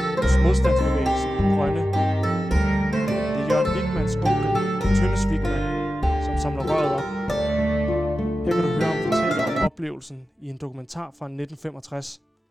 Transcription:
Already playing: F3 F4 G4 A4 A#4
0.16 G3 A3 C5
0.22 C2 C3 A#4
0.64 A3 C5
0.76 D#3 C4 A4
0.80 D#4 G4
1.05 D#3 G4
1.39 G2 G3
1.67 G2
1.93 D#3 C4 D#4 G4
2.21 F3 A4
2.50 D2 G3 A#4
2.54 D3
2.92 A3 C5
3.04 A3 D5
3.09 A3 D4 G4
3.49 A3 C5
3.62 F#3 A4
3.67 D2 D3
3.96 A1
4.22 D3 A3 D4 G4
4.26 F#4
4.51 F#3 A4
4.80 G3 A#4
4.85 G1
5.42 D3 F4 G4 A#4
6.02 D2 D3 G4
6.33 D2
6.58 F3 A4
6.63 F4 G4 A#4
6.67 D#3 G4 A4
6.78 D3 F4
6.84 G4
6.88 D#3
6.98 G3 A#4
7.28 D2 D3 A3 D5
7.58 A3
7.88 F4
8.18 A3
8.47 A1 F3 F4
8.51 A4
8.76 E3 A3
8.81 G4
9.05 A3 F4
9.12 E5
9.26 D4
9.31 A3 C#4 F5
9.39 E5
9.43 A#3 D5
9.53 C#4 E5
9.61 G1 G3

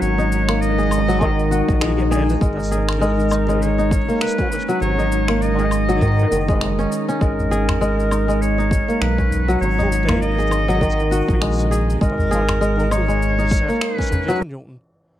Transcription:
Already playing: F#3 G#3 A#3 C#4 D#4 A#5
0.01 G#1 C#5, shaker
0.18 D#4, shaker
0.32 shaker
0.48 A#3, finger snap, low woodblock, shaker
0.61 D#5, shaker
0.78 G#4, shaker
0.91 low woodblock, shaker
1.08 F#3, shaker
1.21 D#3, kick, shaker
1.39 shaker
1.51 F#4, shaker
1.68 A#1, kick, shaker
1.81 G#3, finger snap, shaker
1.99 shaker
2.11 G#4, shaker
2.29 shaker
2.41 G#1 G#3 A#4, kick, shaker
2.60 shaker
2.71 G#4, shaker
2.89 finger snap, low woodblock, shaker
3.01 G#3, shaker
3.19 shaker
3.31 D#4, low woodblock, shaker
3.48 G#3, shaker
3.62 C#5, shaker
3.78 D#4, shaker
3.91 kick, shaker
4.08 A#3, shaker
4.21 B4, finger snap, shaker
4.38 C#4, kick, shaker
4.52 shaker
4.68 F#3, shaker
4.81 G#1 C#5, shaker
4.98 D#4, shaker
5.12 shaker
5.28 A#3, finger snap, low woodblock, shaker
5.41 D#5, shaker
5.58 G#4, shaker
5.71 low woodblock, shaker
5.89 F#3, shaker
6.01 G#2 D#3, kick, shaker
6.19 shaker
6.31 F#1 D#3, shaker
6.48 G#3, kick, shaker
6.61 finger snap, shaker
6.79 C#4, shaker
6.92 shaker
7.08 C#4, shaker
7.21 G#1 G#3 A#4, kick, shaker
7.39 udu, shaker
7.51 G#4, shaker
7.68 finger snap, udu, low woodblock, shaker
7.81 G#3, shaker
8.00 shaker
8.11 D#4, low woodblock, shaker
8.28 G#3, shaker
8.41 C#5, shaker
8.58 D#4, shaker
8.71 kick, shaker
8.88 A#3, shaker
9.01 B1 B4, finger snap, shaker
9.18 C#4, kick, shaker
9.31 udu, shaker
9.48 F#3, shaker
9.61 G#1 C#5, shaker
9.78 D#4, udu, shaker
9.92 shaker
10.08 A#3, finger snap, udu, low woodblock, shaker
10.21 D#5, shaker
10.38 G#4, shaker
10.51 low woodblock, shaker
10.68 F#3, shaker
10.81 D#3, kick, shaker
11.00 shaker
11.11 F#4, shaker
11.28 A#1, kick, shaker
11.41 G#3, finger snap, shaker
11.60 shaker
11.71 G#4, shaker
11.90 shaker
12.01 G#1 G#3 A#4, kick, shaker
12.18 udu, shaker
12.31 G#4, shaker
12.48 finger snap, udu, low woodblock, shaker
12.61 G#3, shaker
12.80 shaker
12.91 D#4 C#5, low woodblock, shaker
13.08 G#3, shaker
13.22 shaker
13.38 D#4, shaker
13.51 kick, shaker
13.68 A#3, shaker
13.81 B4, finger snap, shaker
13.98 C#4, kick, shaker
14.12 udu, shaker
14.28 F#3, shaker

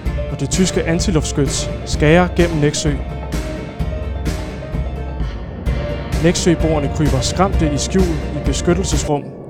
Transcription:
0.05 D2 D3 F3 A3 D4 F4 A4, kick, floor tom
0.18 D5
0.29 D4 F4 A4, floor tom
0.41 F5
0.52 D3 F3 D4 F4 A4, kick, snare
0.65 A5
0.75 A1 D4 F4 A4, floor tom
0.88 D5
0.99 A1 F3 D4 F4 A4, kick, floor tom
1.11 F5
1.23 D4 F4 A4
1.35 A5
1.46 D3 F3 D4 F4 A4, kick, snare
1.58 D5
1.69 D4 F4 A4, floor tom
1.82 F5
1.92 F2 C3 F3 C4 D#4 A4, kick, floor tom
2.05 D#5
2.16 C4 D#4 A4
2.29 F5
2.39 F3 C4 D#4 A4, kick, snare, clap
2.52 A5
2.63 C2 C4 D#4 A4
2.76 D#5
2.86 C2 F3 C4 D#4 A4, kick, floor tom
3.00 F5
3.09 C4 D#4 A4, floor tom
3.23 A5
3.33 F3 C4 D#4 A4, kick, snare, clap
3.46 D#5
3.56 C4 D#4 A4
3.69 F5
3.79 F2 F3 C4 D#4 A4, kick, floor tom
3.92 D#5
4.02 C4 D#4 A4, floor tom
4.15 F5
4.26 F3 C4 D#4 A4, kick, snare, clap
4.38 A5
4.49 C2 C4 D#4 A4, floor tom
4.62 D#5
4.72 C2 F3 C4 D#4 A4, kick, floor tom
4.86 F5
4.96 C4 D#4 A4
5.08 A5
5.20 kick, crash
5.66 A#1 A#2 D3 F3 A#3 D4 F4 A#4, kick, floor tom, crash
5.79 D5
5.89 F3 A#3 D4 A#4, floor tom
6.02 F5
6.12 F3 A#3 D4 A#4, kick, snare, clap, floor tom
6.25 A#5
6.35 F3 A#3 D4 A#4, floor tom
6.48 D5
6.60 F2 A#2 D3 F3 A#3 D4 A#4, kick, floor tom
6.71 F5
6.83 F3 A#3 D4 A#4, floor tom
6.95 A#5
7.06 F2 F3 A#3 D4 A#4, kick, snare, clap, floor tom
7.18 D5
7.30 F3 A#3 D4 A#4, floor tom
7.42 F5
7.52 A#1 A#2 D3 F3 A#3 C4 D4 A#4, kick, floor tom
7.65 D5
7.76 F3 A#3 D4 A#4, floor tom
7.89 F5
7.98 F3 A#3 D4 A#4, kick, snare, clap, floor tom
8.12 A#5
8.21 F3 A#3 D4 A#4, floor tom
8.35 D5
8.45 F2 A#2 D3 F3 A#3 D4 A#4, kick, floor tom
8.58 F5
8.69 F3 A#3 D4 A#4, floor tom
8.81 A#5
8.91 F2 F3 A#3 D4 A#4, kick, snare, clap, floor tom
9.04 D5

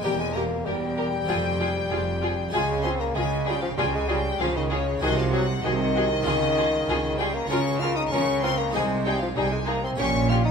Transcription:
0.00 E2 A#3 C4 G4 A#4 G5
0.04 E1 E2 G3 G4
0.20 G#3 G#5
0.33 A#3 G4 A#4 A#5
0.66 E1 E2 G3 G4 A#4 G5
0.97 G4 A#4
1.24 G#3 C4 F4
1.28 F1 F2 F4 G#4
1.59 F4 G#4
1.90 F1 F2 F4 G#4
2.22 F4 G#4
2.49 G#3 F4 G#4
2.53 C#2 C#3 G#3 F4 G#4 G#5
2.83 C4 F4 G#4 C6
3.00 A#3 A#5
3.15 C#2 C#3 G#3 F4 G#4 G#5
3.45 G3 F4 G#4 G5
3.62 F3 F5
3.78 C#2 C#3 G3 F4 G#4 G5
3.95 G#3 G#5
4.08 G3 F4 G#4 G5
4.39 C#2 C#3 F3 F4 G#4 F5
4.57 D#3 D#5
4.70 C#3 F4 G#4 C#5
4.98 G#3 F#4 G#4
5.02 C2 C3 D#3 F#4 D#5
5.18 F3 F5
5.33 F#3 F#4 G#4 F#5
5.63 C2 C3 D#3 F#4 G#4 D#5
5.94 F#4 G#4
6.22 G#3 F4 G#4
6.26 C#2 C#3 G#4
6.57 F4 G#4
6.88 C#2 C#3 F4 G#4
7.18 G3 F4 G#4 G5
7.33 A#3 A#5
7.47 C#2 C#3 C#4 F4 A#4 C#6
7.79 F4 A#4 F6
7.96 D#4 D#6
8.10 C#2 C#3 C#4 F4 A#4 C#6
8.41 C4 F4 A#4 C6
8.58 A#3 A#5
8.70 G#3 D#4 C5 G#5
8.74 C2 C3 G#3 G#4
9.05 G3 D#4 G#4 G5
9.20 F3 F5
9.36 C2 C3 G3 D#4 G#4 G5
9.51 G#3 G#5
9.66 A#3 D#4 G#4 A#5
9.83 C4 C6
9.96 A#1 A#2 C#4 G4 C#5 C#6
10.29 C#4 F4 G4 F6
10.43 D#4 D#6

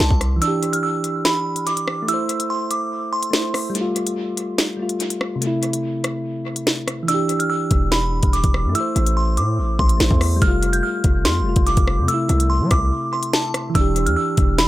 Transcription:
0.00 C2 A5, snare
0.11 C2, kick
0.21 cross-stick, closed hi-hat
0.36 E3
0.42 D4 E6, closed hi-hat
0.48 G4
0.63 closed hi-hat
0.73 F6, closed hi-hat
0.83 E6
1.04 closed hi-hat
1.25 B5, snare
1.56 closed hi-hat
1.67 D6, closed hi-hat
1.77 closed hi-hat
1.88 cross-stick
2.02 A3
2.08 E4 E6, closed hi-hat
2.14 C5
2.29 closed hi-hat
2.40 closed hi-hat
2.50 C6
2.71 D6, closed hi-hat
3.13 C6
3.23 closed hi-hat
3.31 A3 E4, snare
3.36 C5
3.54 cross-stick, open hi-hat
3.70 G3
3.75 A3, closed hi-hat
3.81 F4
3.96 closed hi-hat
4.07 closed hi-hat
4.37 closed hi-hat
4.58 snare
4.77 G3 A3
4.82 F4
4.89 closed hi-hat
5.00 closed hi-hat
5.10 closed hi-hat
5.21 cross-stick
5.36 C3
5.41 A3, closed hi-hat
5.47 E4
5.63 closed hi-hat
5.73 closed hi-hat
6.04 cross-stick, closed hi-hat
6.56 closed hi-hat
6.67 snare
6.88 cross-stick, closed hi-hat
7.03 E3
7.08 D4 E6, closed hi-hat
7.14 G4
7.29 closed hi-hat
7.39 F6, closed hi-hat
7.50 E6
7.71 E1, kick, closed hi-hat
7.92 B5, snare
8.23 E1, kick, closed hi-hat
8.33 D6, closed hi-hat
8.44 E1, kick, closed hi-hat
8.54 cross-stick
8.65 G2
8.69 A3
8.75 E4 E6, closed hi-hat
8.80 C5
8.96 A1, closed hi-hat
9.06 closed hi-hat
9.17 C6
9.37 A2 D6, closed hi-hat
9.58 A1
9.79 A1 C6, kick
9.89 closed hi-hat
9.97 A1 A3 E4, snare
10.03 C5
10.11 E2, kick
10.21 cross-stick, open hi-hat
10.36 G3
10.42 F1 A3 F6, kick, closed hi-hat
10.48 F4
10.63 closed hi-hat
10.73 G6, closed hi-hat
10.83 F6
11.04 F1, kick, closed hi-hat
11.25 F2 C6, snare
11.41 F1 G3
11.46 A3 F4
11.56 F1, kick, closed hi-hat
11.67 D6, closed hi-hat
11.77 F1, kick, closed hi-hat
11.88 cross-stick
11.98 F2
12.02 C3
12.08 A3 E6, closed hi-hat
12.14 E4
12.29 C2, closed hi-hat
12.40 closed hi-hat
12.50 C6
12.61 G3
12.71 C2 D6, kick, cross-stick, closed hi-hat
13.13 C6
13.23 closed hi-hat
13.33 A5, snare
13.54 cross-stick, closed hi-hat
13.70 E3
13.75 E1 D4 E6, kick, closed hi-hat
13.81 G4
13.96 closed hi-hat
14.06 E2 F6, closed hi-hat
14.16 E6
14.37 E1, kick, closed hi-hat
14.58 B5, snare

